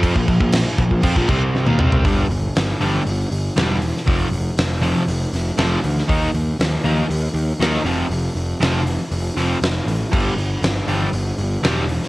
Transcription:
<<
  \new Staff \with { instrumentName = "Overdriven electric guitar" } { \clef bass \time 4/4 \key g \minor \tempo 4 = 119 <f c' f'>16 <bes, f>16 <bes, f>16 <bes, f>8 r16 <bes, f>16 <bes, f>16 <f c'>16 <bes, f>16 <c g c'>8. <ees bes>16 <c g c'>8 | <g, d g>8 r4 <g, d g>8 r4 <g, d g>8 r8 | <f, c f>8 r4 <f, c f>8 r4 <f, c f>8 r8 | <ees bes ees'>8 r4 <ees bes ees'>8 r4 <ees bes ees'>8 <f, c f>8 |
r4 <f, c f>8 r4 <f, c f>8 r4 | <g, d g>8 r4 <g, d g>8 r4 <g, d g>8 r8 | }
  \new Staff \with { instrumentName = "Picked electric bass" } { \clef bass \time 4/4 \key g \minor f,16 bes,,16 bes,,16 bes,,8 r16 bes,,16 bes,,16 f,16 bes,,16 c,8. ees,16 c,8 | g,,8 g,,8 g,,8 g,,8 g,,8 g,,8 e,,4 | f,,8 f,,8 f,,4 f,,8 f,,8 f,,8 d,8 | ees,8 ees,8 ees,8 ees,8 ees,8 ees,8 ees,8 f,,8 |
f,,8 f,,8 f,,4 f,,8 f,,8 f,,8 a,,8 | g,,8 g,,8 g,,8 g,,8 g,,8 g,,8 e,,4 | }
  \new DrumStaff \with { instrumentName = "Drums" } \drummode { \time 4/4 <cymc bd>16 bd16 <cymc bd>16 bd16 <cymc sn>8 <cymc bd>16 bd16 <cymc bd>16 bd16 <cymc bd>8 sn16 tommh16 toml16 tomfh16 | <hho bd>8 hho8 <hho sn>8 hho8 hho8 hho8 <hho sn>8 hho16 sn16 | <hho bd>8 hho8 <hho sn>8 hho8 hho8 <hho sn>8 <hho sn>8 hho16 sn16 | <hho bd>8 hho8 <hho sn>8 hho8 hho8 hho8 <hho sn>8 hho8 |
hho8 hho8 <hho sn>8 hho8 hho8 <hho sn>8 <hho sn>8 hho8 | <cymc bd>8 hho8 <hho sn>8 hho8 hho8 hho8 <hho sn>8 hho16 sn16 | }
>>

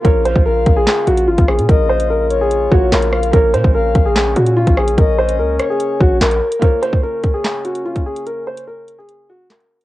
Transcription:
<<
  \new Staff \with { instrumentName = "Soft synth lead" } { \time 4/4 \key bes \minor \tempo 4 = 146 r4 f''4 r2 | ees''4. des''2 f''8 | r4 f''4 r2 | ees''4. des''4. r4 |
r1 | r1 | }
  \new Staff \with { instrumentName = "Grand piano" } { \time 4/4 \key bes \minor bes'8 c''8 bes'8. aes'8. ges'8 f'8 aes'8 | bes'8 c''8 bes'8. aes'8. ges'8 bes'4 | bes'8 c''8 bes'8. aes'8. ges'8 f'8 aes'8 | bes'8 c''8 bes'8. aes'8. ges'8 bes'4 |
bes'8 c''8 bes'8. aes'8. ges'8 f'8 aes'8 | bes'8 c''8 bes'8. aes'8. ges'8 bes'4 | }
  \new Staff \with { instrumentName = "Felt piano" } { \time 4/4 \key bes \minor <bes f' bes' des''>1~ | <bes f' bes' des''>2~ <bes f' bes' des''>8 <bes f' bes' des''>4. | <bes f' bes' des''>1~ | <bes f' bes' des''>1 |
<bes f' c'' des''>1~ | <bes f' c'' des''>1 | }
  \new Staff \with { instrumentName = "Brass ensemble" } { \time 4/4 \key bes \minor << { <bes f'>1~ | <bes f'>1 | <bes des'>1~ | <bes des'>1 |
<bes des'>1~ | <bes des'>1 | } \\ { des1~ | des1~ | des1~ | des1 |
des1~ | des1 | } >> }
  \new Staff \with { instrumentName = "808-style bass" } { \clef bass \time 4/4 \key bes \minor bes,,8. bes,,8. bes,,8 r8 bes,,8 aes,,16 bes,,8 bes,16 | bes,,2~ bes,,8 bes,,8 bes,,4 | bes,,8 bes,16 bes,,8. bes,,4 bes,8. bes,,8. | bes,,4 des,8 r4 bes,,8 bes,,8 r8 |
r1 | r1 | }
  \new DrumStaff \with { instrumentName = "Drums" } \drummode { \time 4/4 <hh bd>8 hh16 bd16 r8 <hh bd>8 <hc sn>8 hh16 hh16 r16 <hh bd>16 ss16 hh16 | <hh bd>8. hh16 r8 hh8 hh8 bd8 <hc hh sn>16 hh16 ss16 hh16 | <hh bd>8 hh16 bd16 r8 <hh bd>8 <hc sn>8 hh16 hh16 r16 <hh bd>16 ss16 hh16 | <hh bd>8. hh16 r8 <hh ss>8 hh8 bd8 <hc hh sn>16 hh8 hh16 |
<hh bd>8 hh16 bd16 r8 <hh bd>8 <hc sn>8 hh16 hh16 r16 <hh bd>8 hh16 | hh8. hh16 r8 hh8 hh4 <hc hh sn>16 hh8 hh16 | }
>>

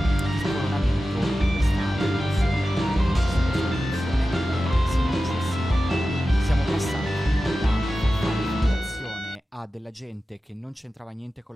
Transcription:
<<
  \new Staff \with { instrumentName = "Lead electric guitar" } { \time 4/4 \key c \lydian \tempo 4 = 154 f''8 bes''8 g''8 r2 d'''8 | bes''8 g''8 f''8 g''8 f''8 d''8 bes'8 c''8 | \key f \lydian f''4. a''8 g''4 f''8 e''16. b'32 | c''8 c''8 b'8 c''8 e''8 d''8 e''8. r16 |
g''4 r8 b''8 a''4 g''8 e''8 | cis''4 e''4 fis''4 fis''8. r16 | }
  \new Staff \with { instrumentName = "Transistor combo organ" } { \time 4/4 \key c \lydian <d' g' d''>1~ | <d' g' d''>1 | \key f \lydian <f' a' c''>1~ | <f' a' c''>1 |
<g' b' d''>2.~ <g' b' d''>8 <e' a' cis''>8~ | <e' a' cis''>2 r2 | }
  \new Staff \with { instrumentName = "Distorted electric guitar" } { \clef bass \time 4/4 \key c \lydian <g, d g>8 <d g>8 <g, d g>8 <d g>4 <d g>8 <g, d g>4 | <g, d g>8 <d g>8 <g, d g>8 <d g>4 <d g>8 <g, d g>4 | \key f \lydian <f, c f>8 <f, c f>8 <f, c f>8 <f, c f>8 <f, c f>8 <f, c f>8 <f, c f>8 <f, c f>8 | <f, c f>8 <f, c f>8 <f, c f>8 <f, c f>8 <f, c f>8 <f, c f>8 <f, c f>8 <f, c f>8 |
<g, d g>8 <g, d g>8 <g, d g>8 <g, d g>8 <g, d g>8 <g, d g>8 <g, d g>8 <a, e a>8 | <a, e a>8 <a, e a>8 <a, e a>8 <a, e a>8 r2 | }
  \new Staff \with { instrumentName = "Picked electric bass" } { \clef bass \time 4/4 \key c \lydian g,,8 g,,8 g,,8 g,,8 g,,8 g,,8 b,,8 e,8 | g,,8 g,,8 g,,8 g,,8 g,,8 g,,8 b,,8 e,8 | \key f \lydian f,,8 f,,8 f,,8 c,8 f,,8 a,,8 f,,8 f,8 | f,,8 d,8 f,,8 f,,8 f,4 f,,8 f,,8 |
g,,8 g,,8 g,,8 d,8 g,,8 c,8 g,,8 a,,8 | a,,8 g,,8 a,,8 cis,8 r2 | }
  \new DrumStaff \with { instrumentName = "Drums" } \drummode { \time 4/4 <hho bd>8 hho8 <hho sn>8 hho8 <hho bd>8 hho8 <hho sn>8 <hho bd>8 | <hho bd>8 hho8 <hho sn>8 hho8 <hho bd>8 hho8 <hho sn>8 <hho bd>8 | <cymc bd>8 <hho bd>8 <hho sn>8 hho8 hho8 <hho bd>8 <hho sn>8 hho8 | <hho bd>8 <hho bd>8 <hho sn>8 hho8 hho8 <hho bd>8 <hho sn>8 hho8 |
<hho bd>8 <hho bd>8 <hho sn>8 hho8 hho8 <hho bd>8 <hho sn>8 <hho bd>8 | hho8 <hho bd>8 <hho sn>8 hho8 <cymc bd>4 r4 | }
>>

